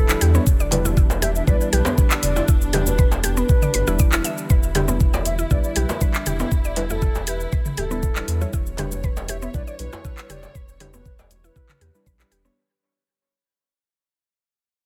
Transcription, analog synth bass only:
Already playing: D1
0.21 E2
0.47 E1
1.47 B1
1.73 B1
2.23 E1
2.48 E1
3.75 G1
3.88 E1
4.13 E1
4.50 E1
5.51 B1
5.76 B1
6.27 E1
6.51 E1
7.78 D1
8.28 E2
8.54 E1
9.54 B1
9.79 B1
10.29 E1
10.55 E1
11.81 E2
12.06 B1
12.31 E1

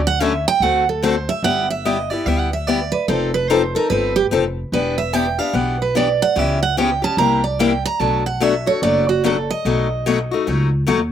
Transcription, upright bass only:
Already playing: D2
0.60 D2
1.43 G1
2.26 D2
3.08 F1
3.90 G1
4.32 F1
4.72 E1
5.54 B1
6.36 C#2
7.17 C2
8.00 B1
8.82 F#1
9.65 B1
10.48 C#2
10.89 D#2

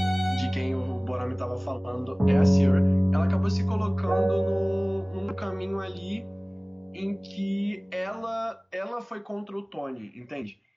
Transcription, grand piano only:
Already playing: F#2 A#3 C#4 F#4
2.20 F#2 C#3
4.06 A#4 C#5
4.11 F#5

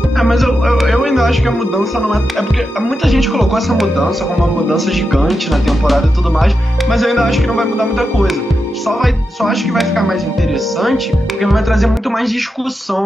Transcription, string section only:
Already playing: D#6
0.04 C5 A#5
3.04 A#4 G5 A#5
6.04 C5 G5 D6
9.04 A#4 G5

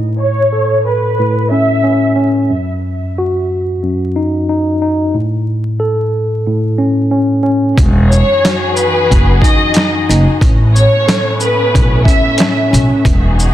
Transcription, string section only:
7.77 E3 D#4 F#4 G#4
10.42 A3 B3 C#4
13.06 E3 D#4 F#4 G#4

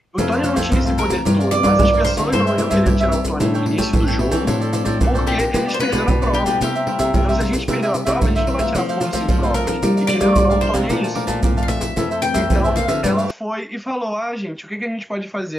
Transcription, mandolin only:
0.99 A#4
1.51 D5
2.04 C5
2.33 C5
5.27 G4
5.74 C5
5.80 B4
6.34 G4
6.62 G4
9.54 A#4
10.07 D5
10.61 C5
11.63 F5
11.68 E5
12.22 G5
12.76 F5

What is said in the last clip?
O Tony não tinha esse poder todo, mas as pessoas não iam querer tirar o Tony no início do jogo porque eles perderam a prova. Então, se a gente perdeu a prova, a gente não vai tirar força em provas. E querendo ou não, o Tony é isso. Então ela foi e falou: Ah, gente, o que, que a gente pode fazer?